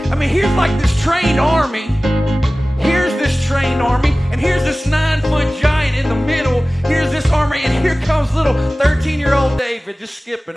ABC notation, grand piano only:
X:1
M:4/4
L:1/16
Q:"Swing 16ths" 1/4=75
K:Fm
V:1 name="Grand piano"
z2 [CFAc] z3 [CFAc] z3 [CEAc] z3 [CEAc] [CEAc] | z2 [CFAc] z3 [CFAc] z3 [CEAc] z3 [CEAc] [CEAc] | z2 [CFAc] z3 [CFAc] z3 [CEAc] z3 [CEAc] [CEAc] |]